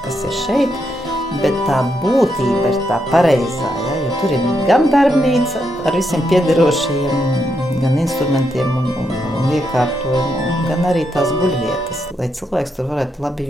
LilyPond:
<<
  \new Staff \with { instrumentName = "Harpsichord" } { \time 3/4 \key c \lydian \tempo 4 = 59 e''16 b'16 e'16 b'16 e'16 g''16 b'16 g''16 e'16 b'16 c''16 b'16 | e''16 c''16 e'16 c''16 e'16 g''16 c''16 g''16 f''16 b'16 f'16 b'16 | e''16 c''16 e'16 c''16 e'16 g''16 c''16 g''16 e'16 c''16 d''16 c''16 | \key a \minor e''16 c''16 e'16 c''16 e'16 a''16 c''16 a''16 d''16 b'16 d'16 b'16 | }
  \new Staff \with { instrumentName = "Harpsichord" } { \time 3/4 \key c \lydian \tuplet 3/2 { g,8 b8 c'8 b8 g8 r8 b8 g8 r8 } | \tuplet 3/2 { c8 c'8 d'8 c'8 g8 r8 d8 b8 r8 } | \tuplet 3/2 { e8 c'8 d'8 } c'8 r8 c'8 r8 | \key a \minor \tuplet 3/2 { a,8 c'8 d'8 c'8 e8 r8 b,8 b8 r8 } | }
>>